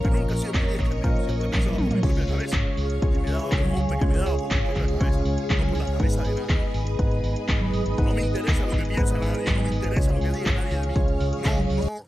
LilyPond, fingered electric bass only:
\new Staff \with { instrumentName = "Fingered electric bass" } { \clef bass \time 4/4 \key cis \mixolydian \tempo 4 = 121 ais,,8 ais,,16 r16 eis,16 r16 ais,,8 ais,16 r16 ais,,8 ais,,8 ais,,16 ais,16 | cis,8 cis,16 r16 gis,,16 r16 cis,8 cis,8 cis,16 r16 cis,8 cis,16 cis,16 | cis,8 cis,16 r16 gis,,16 r16 cis,8 cis,8 cis,16 r16 cis,8 cis,16 cis,16 | gis,,8 gis,,16 r16 dis,16 r16 gis,,8 gis,,8 gis,,16 r16 gis,,8 gis,,16 gis,,16 |
gis,,8 gis,,16 r16 dis,16 r16 gis,,8 gis,,8 gis,,16 r16 gis,,8 gis,,16 gis,,16 | cis,8 cis,16 r16 gis,,16 r16 cis,8 cis,8 cis,16 r16 cis,8 cis,16 cis,16 | }